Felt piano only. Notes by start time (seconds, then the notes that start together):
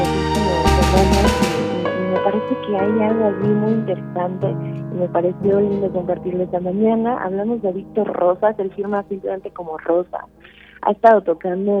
Already playing: D#3
0.05 A#3
0.35 D#4
0.65 A#2 G4
0.96 D#4
1.24 A#4 B4
1.56 G#2 D#3 B3
1.85 C#5
2.16 B4
2.78 G#2 D#3 B3 A#4
3.10 G#4
3.42 C#3 E3 G#3 G#4
4.41 C#3 E3 G#3
5.40 G#1 D#2
5.46 G#3 B3
5.52 D#4 A#4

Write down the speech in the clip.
las últimas semanas y, me parece que hay algo allí muy interesante y me pareció lindo compartirlo esta mañana. Hablamos de Víctor Rosas, él firma simplemente como Rosa. Ha estado tocando